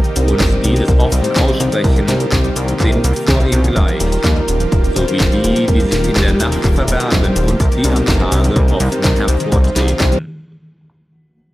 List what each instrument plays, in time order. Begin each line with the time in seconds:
Already playing: analog synth pad C3 D#3 G3 D#4 G4, soft synth lead A#4
0.04 synth arpeggio sound D#3, closed hi-hat, cabasa
0.16 analog synth bass C2, synth arpeggio sound G3, tine electric piano C4 D#4 G4 C5, closed hi-hat, cabasa
0.28 synth arpeggio sound C3, closed hi-hat, cabasa
0.40 analog synth bass G1, synth arpeggio sound D#3, kick, snare, clap, closed hi-hat, cabasa
0.52 synth arpeggio sound G3, tine electric piano C4 D#4 G4 C5, closed hi-hat
0.64 analog synth bass C2, synth arpeggio sound C3, closed hi-hat, cabasa
0.76 synth arpeggio sound D#3, closed hi-hat, cabasa
0.88 analog synth bass C2, synth arpeggio sound C3, tine electric piano C4 D#4 G4 C5, soft synth lead A#4, kick, closed hi-hat, cabasa
1.00 synth arpeggio sound D#3, closed hi-hat, cabasa
1.12 analog synth bass C2, synth arpeggio sound G3, soft synth lead C5, closed hi-hat, cabasa
1.24 synth arpeggio sound C3, tine electric piano C4 D#4 G4 C5, closed hi-hat, cabasa
1.36 analog synth bass C2, synth arpeggio sound D#3, kick, snare, clap, closed hi-hat, cabasa
1.48 synth arpeggio sound G3, closed hi-hat, cabasa
1.60 analog synth bass C2, synth arpeggio sound C3, tine electric piano C4 D#4 G4 C5, closed hi-hat, cabasa
1.72 synth arpeggio sound D#3, closed hi-hat, cabasa
1.84 analog synth bass C2, synth arpeggio sound C3, analog synth pad F4, soft synth lead A#4, kick, closed hi-hat, cabasa
1.96 synth arpeggio sound D#3, closed hi-hat, cabasa
2.08 analog synth bass C2, synth arpeggio sound G3, tine electric piano C4 D#4 G4 C5, soft synth lead A#4, snare, closed hi-hat, cabasa
2.20 synth arpeggio sound C3, closed hi-hat, cabasa
2.32 analog synth bass C2, synth arpeggio sound D#3, soft synth lead G4, kick, snare, clap, closed hi-hat, cabasa
2.44 synth arpeggio sound G3, tine electric piano C4 D#4 G4 C5, closed hi-hat, cabasa
2.56 analog synth bass C2, synth arpeggio sound C3, soft synth lead A#4, closed hi-hat, cabasa
2.68 synth arpeggio sound D#3, closed hi-hat, cabasa
2.80 analog synth bass C2, synth arpeggio sound C3, tine electric piano C4 D#4 G4 C5, kick, clap, closed hi-hat, cabasa
2.92 synth arpeggio sound D#3, closed hi-hat, cabasa
3.04 analog synth bass C2, synth arpeggio sound G3, closed hi-hat, cabasa
3.16 synth arpeggio sound C3, closed hi-hat, cabasa
3.28 analog synth bass C2, synth arpeggio sound D#3, soft synth lead C5, kick, snare, clap, closed hi-hat, cabasa
3.40 synth arpeggio sound G3, tine electric piano C4 D#4 G4 C5, closed hi-hat, cabasa
3.52 analog synth bass C2, synth arpeggio sound C3, closed hi-hat, cabasa
3.64 synth arpeggio sound D#3, closed hi-hat, cabasa
3.76 analog synth bass D#1, synth arpeggio sound D#3, analog synth pad G3 A#3 G4, soft synth lead A#4, kick, closed hi-hat, cabasa
3.88 synth arpeggio sound F3, closed hi-hat, cabasa
4.00 analog synth bass D#1, synth arpeggio sound G3, tine electric piano D#4 F4 G4 A#4, closed hi-hat, cabasa
4.12 synth arpeggio sound D#3, closed hi-hat, cabasa
4.24 analog synth bass D#2, synth arpeggio sound F3, kick, snare, clap, closed hi-hat, cabasa
4.36 synth arpeggio sound G3, tine electric piano D#4 F4 G4 A#4, closed hi-hat
4.48 analog synth bass D#1, synth arpeggio sound D#3, closed hi-hat, cabasa
4.60 synth arpeggio sound F3, closed hi-hat, cabasa
4.72 analog synth bass D#1, synth arpeggio sound D#3, tine electric piano D#4 F4 G4 A#4, soft synth lead A#4, kick, closed hi-hat, cabasa
4.84 synth arpeggio sound F3, closed hi-hat, cabasa
4.96 analog synth bass D#1, synth arpeggio sound G3, soft synth lead C5, closed hi-hat, cabasa
5.08 synth arpeggio sound D#3, tine electric piano D#4 F4 G4 A#4, closed hi-hat, cabasa
5.20 analog synth bass D#1, synth arpeggio sound F3, kick, snare, clap, closed hi-hat, cabasa
5.32 synth arpeggio sound G3, closed hi-hat, cabasa
5.44 analog synth bass D#1, synth arpeggio sound D#3, tine electric piano D#4 F4 G4 A#4, closed hi-hat, cabasa
5.56 synth arpeggio sound F3, closed hi-hat, cabasa
5.68 analog synth bass D#1, synth arpeggio sound D#3, soft synth lead A#4, kick, closed hi-hat, cabasa
5.80 synth arpeggio sound F3, closed hi-hat, cabasa
5.92 analog synth bass D#1, synth arpeggio sound G3, tine electric piano D#4 F4 G4 A#4, soft synth lead A#4, snare, closed hi-hat, cabasa
6.04 synth arpeggio sound D#3, closed hi-hat, cabasa
6.16 analog synth bass D#1, synth arpeggio sound F3, soft synth lead G4, kick, snare, clap, closed hi-hat, cabasa
6.28 synth arpeggio sound G3, tine electric piano D#4 F4 G4 A#4, closed hi-hat, cabasa
6.40 analog synth bass D#1, synth arpeggio sound D#3, soft synth lead A#4, closed hi-hat, cabasa
6.52 synth arpeggio sound F3, closed hi-hat, cabasa
6.64 analog synth bass D#1, synth arpeggio sound D#3, tine electric piano D#4 F4 G4 A#4, kick, clap, closed hi-hat, cabasa
6.76 synth arpeggio sound F3, closed hi-hat, cabasa
6.88 analog synth bass D#1, synth arpeggio sound G3, closed hi-hat, cabasa
7.00 synth arpeggio sound D#3, tine electric piano D#4 F4 G4 A#4, closed hi-hat, cabasa
7.12 analog synth bass D#1, synth arpeggio sound F3, soft synth lead C5, kick, snare, clap, closed hi-hat, cabasa
7.24 synth arpeggio sound G3, closed hi-hat, cabasa
7.36 analog synth bass D#1, synth arpeggio sound D#3, tine electric piano D#4 F4 G4 A#4, closed hi-hat, cabasa
7.48 synth arpeggio sound F3, closed hi-hat, cabasa
7.60 analog synth bass C2, synth arpeggio sound C3, analog synth pad C3 D#3 D#4, soft synth lead A#4, kick, closed hi-hat, cabasa
7.72 synth arpeggio sound D#3, closed hi-hat, cabasa
7.84 analog synth bass C2, synth arpeggio sound G3, tine electric piano C4 D#4 G4 C5, closed hi-hat, cabasa
7.96 synth arpeggio sound C3, closed hi-hat, cabasa
8.08 analog synth bass G1, synth arpeggio sound D#3, kick, snare, clap, closed hi-hat, cabasa
8.20 synth arpeggio sound G3, tine electric piano C4 D#4 G4 C5, closed hi-hat
8.32 analog synth bass C2, synth arpeggio sound C3, closed hi-hat, cabasa
8.44 synth arpeggio sound D#3, closed hi-hat, cabasa
8.56 analog synth bass C2, synth arpeggio sound C3, tine electric piano C4 D#4 G4 C5, soft synth lead A#4, kick, closed hi-hat, cabasa
8.68 synth arpeggio sound D#3, closed hi-hat, cabasa
8.80 analog synth bass C2, synth arpeggio sound G3, closed hi-hat, cabasa
8.92 synth arpeggio sound C3, tine electric piano C4 D#4 G4 C5, closed hi-hat, cabasa
9.04 analog synth bass C2, synth arpeggio sound D#3, kick, snare, clap, closed hi-hat, cabasa
9.16 synth arpeggio sound G3, closed hi-hat, cabasa
9.28 analog synth bass C2, synth arpeggio sound C3, tine electric piano C4 D#4 G4 C5, soft synth lead C5, closed hi-hat, cabasa
9.40 synth arpeggio sound D#3, closed hi-hat, cabasa
9.52 analog synth bass C2, synth arpeggio sound C3, analog synth pad F4, kick, closed hi-hat, cabasa
9.64 synth arpeggio sound D#3, closed hi-hat, cabasa
9.76 analog synth bass C2, synth arpeggio sound G3, tine electric piano C4 D#4 G4 C5, snare, closed hi-hat, cabasa
9.88 synth arpeggio sound C3, closed hi-hat, cabasa
10.00 analog synth bass C2, synth arpeggio sound D#3, kick, snare, clap, closed hi-hat, cabasa
10.12 synth arpeggio sound G3, tine electric piano C4 D#4 G4 C5, closed hi-hat, cabasa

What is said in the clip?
und die es offen aussprechen, sind vor ihm gleich sowie die, die sich in der Nacht verbergen und die am Tage offen hervortreten.